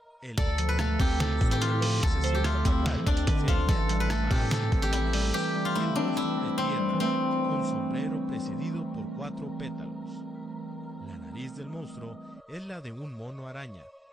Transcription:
0.38 808-style bass D2, synth keys D3, guzheng A4, synth pluck D5, kick, closed hi-hat
0.58 synth keys F3, closed hi-hat
0.69 guzheng B4
0.79 synth keys A3, guzheng A4, synth pluck F5, cross-stick, closed hi-hat
1.00 808-style bass D2, synth keys C4, guzheng G4, kick, open hi-hat
1.20 guzheng A4, snare, closed hi-hat
1.41 808-style bass A2, synth keys C4, kick, closed hi-hat
1.51 guzheng G4, closed hi-hat
1.61 guzheng F4, closed hi-hat
1.82 synth keys F3, open hi-hat
2.03 808-style bass D2, synth keys D3, guzheng A4, kick, closed hi-hat
2.24 synth keys F3, synth pluck C5, closed hi-hat
2.35 guzheng G4
2.44 synth keys A3, guzheng F4, cross-stick, closed hi-hat
2.65 808-style bass D2, synth keys C4, guzheng E4, kick, closed hi-hat
2.86 snare, closed hi-hat
2.96 808-style bass F3
3.06 808-style bass D2, synth keys C4, guzheng D4, synth pluck D5, kick, closed hi-hat
3.17 closed hi-hat
3.27 808-style bass D3, synth pluck B4, kick, closed hi-hat
3.48 808-style bass D2, synth keys F3, guzheng F4, synth pluck A4, kick, closed hi-hat
3.68 808-style bass A1, synth keys E3, guzheng A4, kick, closed hi-hat
3.89 synth keys G3, closed hi-hat
4.00 guzheng B4
4.10 synth keys A3, guzheng A4, cross-stick, closed hi-hat
4.31 808-style bass A2, synth keys C4, guzheng G4, kick, open hi-hat
4.51 guzheng A4, snare, closed hi-hat
4.72 808-style bass A1, synth keys C4, kick, closed hi-hat
4.82 guzheng G4, closed hi-hat
4.93 guzheng E4, closed hi-hat
5.13 synth keys G3, open hi-hat
5.34 synth keys E3, guzheng G4
5.55 synth keys G3
5.65 guzheng F4
5.75 synth keys A3, guzheng E4
5.96 synth keys C4, guzheng D4
6.17 guzheng E4
6.37 synth keys C4
6.58 guzheng C4
6.79 synth keys G3
6.94 synth keys E3 G3
7.00 synth keys A3, guzheng C4
7.06 synth keys C4

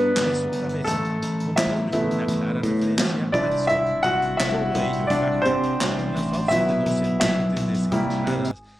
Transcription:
Already playing: picked electric bass G2, grand piano A3 B3 D4 E4 F#4 B4 D5 E5 F#5
0.16 picked electric bass G1, snare, clap, closed hi-hat
0.52 picked electric bass G1, closed hi-hat
0.69 closed hi-hat
0.84 picked electric bass A1, grand piano A3 A4, kick, closed hi-hat
1.05 closed hi-hat
1.22 picked electric bass A1, closed hi-hat
1.40 closed hi-hat
1.56 picked electric bass A1, grand piano E4 E5, snare, clap, closed hi-hat
1.76 closed hi-hat
1.92 picked electric bass A1, grand piano A3 B3 E4, kick, closed hi-hat
2.11 closed hi-hat
2.28 picked electric bass A1, kick, closed hi-hat
2.63 picked electric bass A2, kick, closed hi-hat
2.81 closed hi-hat
2.98 picked electric bass A1, snare, clap, closed hi-hat
3.16 closed hi-hat
3.32 picked electric bass C2, grand piano G3 C4 D4 E4 D5, kick, closed hi-hat
3.51 closed hi-hat
3.67 grand piano E4 E5, closed hi-hat
3.86 closed hi-hat
4.03 picked electric bass C2, grand piano F#4 F#5, kick, closed hi-hat
4.22 closed hi-hat
4.37 picked electric bass C2, grand piano E4 E5, snare, clap, closed hi-hat
4.75 picked electric bass C2, grand piano G3 C4 E4, kick, closed hi-hat
4.93 closed hi-hat
5.07 picked electric bass C2, grand piano D4 D5, kick, closed hi-hat
5.42 picked electric bass C3, grand piano C5, closed hi-hat
5.46 grand piano C4
5.63 closed hi-hat
5.81 picked electric bass C2, snare, clap, closed hi-hat
5.99 closed hi-hat
6.16 picked electric bass A1, closed hi-hat
6.33 closed hi-hat
6.48 picked electric bass B1, grand piano F#3 B3 E4 E5, kick, closed hi-hat
6.68 closed hi-hat
6.86 picked electric bass B1, kick, closed hi-hat
7.04 closed hi-hat
7.20 picked electric bass B1, grand piano E4 E5, snare, clap, closed hi-hat
7.40 closed hi-hat
7.56 picked electric bass B1, kick, closed hi-hat
7.74 closed hi-hat
7.92 picked electric bass C2, grand piano G3 A#3 E4, kick, closed hi-hat
8.10 snare, closed hi-hat
8.27 picked electric bass C3, kick, closed hi-hat
8.45 closed hi-hat

